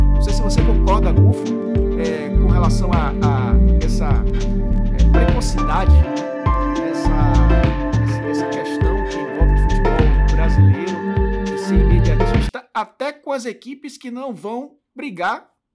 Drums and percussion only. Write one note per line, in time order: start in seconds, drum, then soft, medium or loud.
0.28 cabasa soft
0.58 kick loud
0.58 snare medium
0.87 cabasa soft
1.46 cabasa soft
1.75 kick loud
2.05 cabasa soft
2.49 low conga medium
2.64 cabasa soft
2.93 kick loud
2.93 snare medium
3.23 low conga medium
3.23 cabasa soft
3.81 cabasa soft
4.11 kick loud
4.40 cabasa soft
4.99 cabasa soft
5.28 kick loud
5.28 snare medium
5.58 cabasa soft
6.17 cabasa soft
6.46 kick medium
6.75 cabasa soft
7.20 low conga medium
7.34 cabasa soft
7.63 kick medium
7.63 snare medium
7.93 low conga medium
7.93 cabasa soft
8.52 cabasa soft
8.81 kick medium
9.11 cabasa soft
9.70 cabasa soft
9.99 kick medium
9.99 snare medium
10.28 cabasa soft
10.87 cabasa soft
11.17 kick medium
11.46 cabasa medium
11.91 low conga medium
12.05 cabasa medium
12.34 kick loud
12.34 snare medium